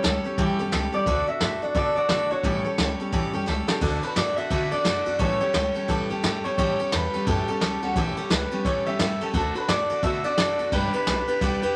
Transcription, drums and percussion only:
0.04 snare loud
0.38 kick loud
0.38 open hi-hat soft
0.72 snare loud
0.72 open hi-hat soft
1.06 kick loud
1.06 open hi-hat medium
1.40 snare loud
1.40 open hi-hat medium
1.75 kick loud
1.75 open hi-hat medium
2.09 snare loud
2.43 kick loud
2.43 open hi-hat medium
2.78 snare loud
2.78 open hi-hat medium
3.13 kick loud
3.13 open hi-hat medium
3.47 snare medium
3.68 snare loud
3.81 kick loud
3.81 crash loud
4.03 ride medium
4.16 snare loud
4.16 ride medium
4.37 ride medium
4.50 kick loud
4.50 ride medium
4.72 ride medium
4.85 snare loud
4.85 ride medium
5.06 ride medium
5.19 kick loud
5.19 ride medium
5.40 ride medium
5.54 snare loud
5.54 ride medium
5.75 ride medium
5.89 kick loud
5.89 ride medium
6.10 ride medium
6.23 snare loud
6.23 ride medium
6.45 ride medium
6.58 kick loud
6.58 ride medium
6.79 ride medium
6.92 snare loud
6.92 ride medium
7.13 ride medium
7.27 kick loud
7.27 ride medium
7.48 ride medium
7.61 snare loud
7.61 ride medium
7.82 ride medium
7.95 kick loud
7.95 ride medium
8.16 ride medium
8.30 snare loud
8.30 ride medium
8.51 ride medium
8.65 kick loud
8.65 ride medium
8.86 ride medium
8.99 snare loud
8.99 ride medium
9.21 ride medium
9.34 kick loud
9.34 ride medium
9.55 ride medium
9.68 snare loud
9.68 ride medium
9.89 ride medium
10.03 kick loud
10.03 ride medium
10.24 ride medium
10.38 snare loud
10.38 ride medium
10.59 ride medium
10.72 kick loud
10.72 ride medium
10.93 ride medium
11.07 snare loud
11.07 ride medium
11.28 ride medium
11.41 kick loud
11.41 ride medium
11.63 ride medium

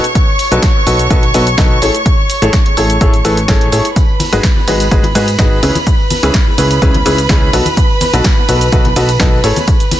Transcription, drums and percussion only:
0.04 closed hi-hat medium
0.04 shaker soft
0.15 kick loud
0.15 closed hi-hat medium
0.15 shaker soft
0.39 open hi-hat loud
0.39 shaker medium
0.52 closed hi-hat medium
0.52 shaker soft
0.63 kick loud
0.63 snare loud
0.63 closed hi-hat medium
0.63 shaker soft
0.87 open hi-hat loud
0.87 shaker medium
0.99 closed hi-hat soft
0.99 shaker soft
1.10 kick loud
1.10 closed hi-hat medium
1.10 shaker soft
1.23 closed hi-hat soft
1.34 open hi-hat loud
1.34 shaker medium
1.47 closed hi-hat medium
1.47 shaker soft
1.58 kick loud
1.58 snare loud
1.58 closed hi-hat medium
1.58 shaker soft
1.82 open hi-hat loud
1.82 shaker medium
1.95 closed hi-hat medium
1.95 shaker soft
2.06 kick loud
2.06 closed hi-hat medium
2.06 shaker soft
2.30 open hi-hat loud
2.30 shaker medium
2.42 closed hi-hat medium
2.42 shaker soft
2.53 kick loud
2.53 snare loud
2.53 closed hi-hat medium
2.53 shaker soft
2.66 closed hi-hat soft
2.77 open hi-hat medium
2.77 shaker medium
2.90 closed hi-hat medium
2.90 shaker soft
3.01 kick loud
3.01 closed hi-hat medium
3.01 shaker soft
3.14 closed hi-hat soft
3.14 shaker soft
3.25 open hi-hat loud
3.25 shaker medium
3.37 closed hi-hat soft
3.37 shaker soft
3.48 kick loud
3.48 snare loud
3.48 closed hi-hat medium
3.48 shaker soft
3.61 closed hi-hat soft
3.72 open hi-hat loud
3.72 shaker medium
3.85 closed hi-hat soft
3.85 shaker soft
3.96 kick loud
3.96 closed hi-hat medium
3.96 tambourine medium
3.96 shaker soft
4.08 tambourine soft
4.20 open hi-hat loud
4.20 ride medium
4.20 high conga medium
4.20 shaker medium
4.33 closed hi-hat medium
4.33 tambourine medium
4.33 shaker soft
4.43 kick loud
4.43 snare loud
4.43 closed hi-hat medium
4.43 tambourine medium
4.43 shaker soft
4.55 tambourine soft
4.55 high conga medium
4.68 open hi-hat medium
4.68 ride medium
4.68 shaker medium
4.80 closed hi-hat soft
4.80 tambourine medium
4.80 shaker soft
4.91 kick loud
4.91 closed hi-hat medium
4.91 tambourine medium
4.91 shaker soft
5.03 closed hi-hat soft
5.03 tambourine soft
5.03 high conga medium
5.15 open hi-hat loud
5.15 ride medium
5.15 shaker medium
5.28 closed hi-hat medium
5.28 tambourine medium
5.28 shaker soft
5.39 kick loud
5.39 snare loud
5.39 closed hi-hat medium
5.39 tambourine medium
5.39 high conga medium
5.39 shaker soft
5.53 tambourine soft
5.63 open hi-hat medium
5.63 ride medium
5.63 shaker medium
5.75 closed hi-hat medium
5.75 tambourine medium
5.75 high conga loud
5.75 shaker soft
5.87 kick loud
5.87 closed hi-hat medium
5.87 tambourine medium
5.87 shaker soft
5.99 tambourine soft
6.10 open hi-hat loud
6.10 ride medium
6.10 high conga loud
6.10 shaker medium
6.23 closed hi-hat medium
6.23 tambourine medium
6.23 shaker soft
6.34 kick loud
6.34 snare loud
6.34 closed hi-hat medium
6.34 tambourine medium
6.34 shaker soft
6.47 tambourine soft
6.47 high conga medium
6.58 open hi-hat medium
6.58 ride medium
6.58 shaker medium
6.71 closed hi-hat medium
6.71 tambourine medium
6.71 shaker soft
6.82 kick loud
6.82 closed hi-hat medium
6.82 tambourine medium
6.82 shaker soft
6.94 closed hi-hat soft
6.94 tambourine soft
6.94 high conga medium
7.06 open hi-hat loud
7.06 ride medium
7.06 shaker medium
7.18 closed hi-hat medium
7.18 tambourine medium
7.18 shaker soft
7.29 kick loud
7.29 snare loud
7.29 closed hi-hat medium
7.29 tambourine medium
7.29 high conga medium
7.29 shaker soft
7.42 tambourine soft
7.53 open hi-hat medium
7.53 ride medium
7.53 shaker medium
7.65 closed hi-hat medium
7.65 tambourine medium
7.65 high conga medium
7.65 shaker soft
7.77 kick loud
7.77 closed hi-hat medium
7.77 tambourine medium
7.77 shaker soft
7.89 tambourine soft
8.01 open hi-hat loud
8.01 ride medium
8.01 high conga loud
8.01 shaker medium
8.13 closed hi-hat medium
8.13 tambourine medium
8.13 shaker soft
8.24 kick loud
8.24 snare loud
8.24 closed hi-hat medium
8.24 tambourine medium
8.24 shaker soft
8.37 tambourine soft
8.37 high conga medium
8.49 open hi-hat medium
8.49 ride medium
8.49 shaker medium
8.61 closed hi-hat medium
8.61 tambourine medium
8.61 shaker soft
8.72 kick loud
8.72 closed hi-hat medium
8.72 tambourine medium
8.72 shaker soft
8.85 closed hi-hat soft
8.85 tambourine soft
8.85 high conga loud
8.96 open hi-hat loud
8.96 ride medium
8.96 shaker medium
9.09 closed hi-hat medium
9.09 tambourine medium
9.09 shaker soft
9.20 kick loud
9.20 snare loud
9.20 closed hi-hat medium
9.20 tambourine medium
9.20 high conga medium
9.20 shaker soft
9.33 tambourine soft
9.44 open hi-hat medium
9.44 ride medium
9.44 shaker medium
9.56 closed hi-hat medium
9.56 tambourine medium
9.56 high conga medium
9.56 shaker soft
9.67 kick loud
9.67 closed hi-hat medium
9.67 tambourine medium
9.67 shaker soft
9.80 closed hi-hat soft
9.80 tambourine soft
9.80 shaker soft
9.91 open hi-hat loud
9.91 ride medium
9.91 high conga loud
9.91 shaker medium

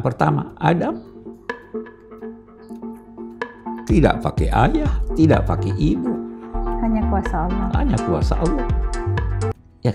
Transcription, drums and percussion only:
1.50 cross-stick medium
3.42 cross-stick medium
3.89 kick loud
4.37 kick loud
4.85 kick loud
5.33 kick loud
5.33 cross-stick medium
7.26 cross-stick medium
7.74 kick loud
7.98 closed hi-hat medium
8.21 kick loud
8.46 closed hi-hat medium
8.69 kick loud
8.93 closed hi-hat medium
9.17 kick loud
9.17 cross-stick medium
9.41 closed hi-hat medium

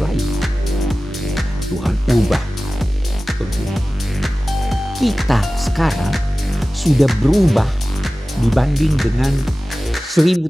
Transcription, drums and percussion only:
0.19 open hi-hat loud
0.19 shaker medium
0.33 shaker soft
0.43 kick loud
0.43 clap loud
0.43 ride medium
0.43 shaker soft
0.66 open hi-hat loud
0.66 shaker medium
0.81 shaker soft
0.90 kick loud
0.90 ride medium
0.90 shaker soft
1.14 open hi-hat loud
1.14 shaker medium
1.28 shaker soft
1.38 kick loud
1.38 clap loud
1.38 ride medium
1.38 shaker soft
1.62 open hi-hat loud
1.62 shaker medium
1.76 shaker soft
1.86 kick loud
1.86 ride medium
1.86 shaker soft
2.09 clap medium
2.09 open hi-hat loud
2.09 shaker medium
2.24 shaker soft
2.33 kick loud
2.33 clap loud
2.33 ride medium
2.33 shaker soft
2.57 open hi-hat loud
2.57 shaker medium
2.71 shaker soft
2.81 kick loud
2.81 ride medium
2.81 shaker soft
3.05 open hi-hat loud
3.05 shaker medium
3.19 shaker soft
3.29 kick loud
3.29 clap loud
3.29 ride medium
3.29 shaker soft
3.52 open hi-hat loud
3.52 shaker medium
3.67 shaker soft
3.76 kick loud
3.76 ride medium
3.76 shaker soft
4.00 open hi-hat loud
4.00 shaker medium
4.14 shaker soft
4.24 kick loud
4.24 clap loud
4.24 ride medium
4.24 shaker soft
4.48 open hi-hat loud
4.48 shaker medium
4.62 shaker soft
4.71 kick loud
4.71 ride medium
4.71 shaker soft
4.95 open hi-hat loud
4.95 shaker medium
5.10 shaker soft
5.19 kick loud
5.19 clap loud
5.19 ride medium
5.19 shaker soft
5.43 open hi-hat loud
5.43 shaker medium
5.57 shaker soft
5.67 kick loud
5.67 ride medium
5.67 shaker soft
5.90 clap medium
5.90 open hi-hat loud
5.90 shaker medium
6.05 shaker soft
6.14 kick loud
6.14 clap loud
6.14 ride medium
6.14 shaker soft
6.38 open hi-hat loud
6.38 shaker medium
6.52 shaker soft
6.62 kick loud
6.62 ride medium
6.62 shaker soft
6.86 open hi-hat loud
6.86 shaker medium
7.00 shaker soft
7.09 kick loud
7.09 clap loud
7.09 ride medium
7.09 shaker soft
7.33 open hi-hat loud
7.33 shaker medium
7.48 shaker soft
7.57 kick loud
7.57 ride medium
7.57 shaker soft
7.81 open hi-hat loud
7.81 shaker medium
7.95 shaker soft
8.05 kick loud
8.05 clap loud
8.05 ride medium
8.05 shaker soft
8.29 open hi-hat loud
8.29 shaker medium
8.43 shaker soft
8.52 kick loud
8.52 ride medium
8.52 shaker soft
8.76 open hi-hat loud
8.76 shaker medium
8.90 shaker soft
9.00 kick loud
9.00 clap loud
9.00 ride medium
9.00 shaker soft
9.24 open hi-hat loud
9.24 shaker medium
9.38 shaker soft
9.48 kick loud
9.48 ride medium
9.48 shaker soft
9.71 clap medium
9.71 open hi-hat loud
9.71 shaker medium
9.86 shaker soft
9.95 clap loud
9.95 ride medium
9.95 shaker soft
10.19 open hi-hat loud
10.19 shaker medium

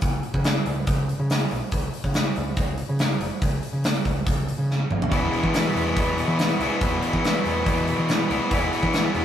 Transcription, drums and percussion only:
0.01 kick loud
0.01 open hi-hat medium
0.23 open hi-hat soft
0.34 kick medium
0.44 snare loud
0.44 open hi-hat medium
0.66 open hi-hat soft
0.87 kick medium
0.87 open hi-hat medium
1.09 open hi-hat soft
1.30 snare medium
1.30 open hi-hat medium
1.51 open hi-hat soft
1.72 kick medium
1.72 open hi-hat medium
1.94 open hi-hat soft
2.04 kick medium
2.14 snare loud
2.14 open hi-hat medium
2.36 open hi-hat soft
2.57 kick medium
2.57 open hi-hat medium
2.78 open hi-hat soft
2.99 snare medium
2.99 open hi-hat medium
3.21 open hi-hat soft
3.42 kick medium
3.42 open hi-hat medium
3.63 open hi-hat soft
3.84 snare loud
3.84 open hi-hat medium
4.05 kick medium
4.05 open hi-hat soft
4.27 kick loud
4.27 open hi-hat medium
4.48 open hi-hat soft
4.71 snare soft
4.91 mid tom medium
5.02 floor tom medium
5.12 kick medium
5.12 open hi-hat medium
5.33 open hi-hat soft
5.44 kick medium
5.54 snare loud
5.54 open hi-hat medium
5.76 open hi-hat soft
5.97 kick medium
5.97 open hi-hat medium
6.18 open hi-hat soft
6.39 snare loud
6.39 open hi-hat medium
6.61 open hi-hat soft
6.81 kick loud
6.81 open hi-hat medium
7.02 open hi-hat soft
7.13 kick medium
7.24 snare loud
7.24 open hi-hat medium
7.45 open hi-hat soft
7.66 kick loud
7.66 open hi-hat medium
7.88 open hi-hat soft
8.09 snare loud
8.09 open hi-hat medium
8.31 open hi-hat soft
8.51 kick medium
8.51 open hi-hat medium
8.73 open hi-hat soft
8.83 kick medium
8.93 snare loud
8.93 open hi-hat medium
9.15 open hi-hat soft

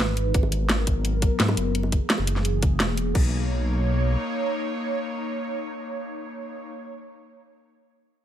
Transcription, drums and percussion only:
0.17 closed hi-hat medium
0.34 kick loud
0.34 closed hi-hat medium
0.43 high bongo soft
0.52 closed hi-hat medium
0.69 snare loud
0.69 closed hi-hat medium
0.87 kick medium
0.87 closed hi-hat medium
1.05 closed hi-hat medium
1.22 kick medium
1.22 closed hi-hat medium
1.40 snare loud
1.40 closed hi-hat medium
1.48 high bongo medium
1.57 closed hi-hat medium
1.75 closed hi-hat medium
1.83 high bongo soft
1.92 kick medium
1.92 closed hi-hat medium
2.10 snare loud
2.10 closed hi-hat medium
2.18 high bongo soft
2.27 closed hi-hat medium
2.36 snare soft
2.45 closed hi-hat medium
2.62 kick medium
2.62 closed hi-hat medium
2.80 snare loud
2.80 closed hi-hat medium
2.97 closed hi-hat medium
3.15 kick loud
3.15 crash medium

